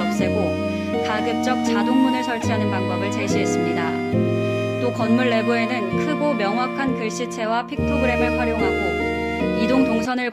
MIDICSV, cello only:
0, 0, Header, 1, 2, 480
1, 0, Start_track
1, 0, Key_signature, -6, "minor"
1, 0, Tempo, 745342
1, 126, Time_signature, 3, 2, 24, 8
1, 1565, Tempo, 860832
1, 3005, Tempo, 921659
1, 4445, Tempo, 800000
1, 5811, End_track
2, 0, Start_track
2, 0, Title_t, "Cello"
2, 0, Program_c, 0, 42
2, 0, Note_on_c, 0, 56, 65
2, 130, Note_on_c, 0, 54, 54
2, 140, Note_off_c, 0, 56, 0
2, 371, Note_on_c, 0, 56, 50
2, 380, Note_off_c, 0, 54, 0
2, 606, Note_on_c, 0, 58, 58
2, 615, Note_off_c, 0, 56, 0
2, 1568, Note_off_c, 0, 58, 0
2, 1571, Note_on_c, 0, 59, 61
2, 2515, Note_on_c, 0, 60, 43
2, 2523, Note_off_c, 0, 59, 0
2, 2999, Note_off_c, 0, 60, 0
2, 3002, Note_on_c, 0, 58, 47
2, 4314, Note_off_c, 0, 58, 0
2, 4937, Note_on_c, 0, 54, 59
2, 5300, Note_off_c, 0, 54, 0
2, 5420, Note_on_c, 0, 54, 52
2, 5767, Note_off_c, 0, 54, 0
2, 5811, End_track
0, 0, End_of_file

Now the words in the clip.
없애고 가급적 자동문을 설치하는 방법을 제시했습니다. 또 건물 내부에는 크고 명확한 글씨체와 픽토그램을 활용하고 이동 동선을